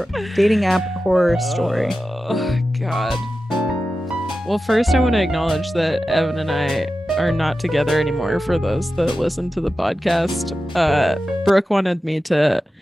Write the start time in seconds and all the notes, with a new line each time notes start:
0.09 F#2, brush sweep
0.70 snare, hi-hat pedal
0.74 F#5
1.09 muted upright bass stroke
1.15 D#5
1.29 A#2 F5, brush sweep
1.35 F#5
1.90 snare, hi-hat pedal
2.30 F#3 A#3 C#4 D#4
2.48 B2, brush sweep
2.91 C#6, snare
3.09 A#2 B5, snare, hi-hat pedal
3.50 F#3 A#3 C#4 D#4 A5, snare
3.68 F#2 A#5, brush sweep
4.11 B5
4.28 G#5, snare, hi-hat pedal
4.69 F5, snare
4.86 D#2 F#3 A#3 C#4 D#4 F#5, brush sweep
5.29 F5, kick
5.47 F#2 D#5, snare, hi-hat pedal
5.90 C#5
6.07 F#2 D#5, brush sweep
6.49 B4
6.68 C#5, snare, hi-hat pedal
7.07 F2 D#5, snare
7.27 A#1 D5, brush sweep
7.69 B4
7.88 A#4, snare, hi-hat pedal
8.29 A4
8.47 F1 G#4, brush sweep
9.07 snare, hi-hat pedal
9.66 D#2, brush sweep
10.09 snare
10.28 F#3 A#3 C#4 F4, snare, hi-hat pedal
10.69 snare
10.86 F#2 A#4, brush sweep
11.28 C#5
11.47 snare, hi-hat pedal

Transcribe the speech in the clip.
dating app horror story. Oh god. Well, first I want to acknowledge that Evan and I are not together anymore for those that listen to the podcast. Uh Brooke wanted me to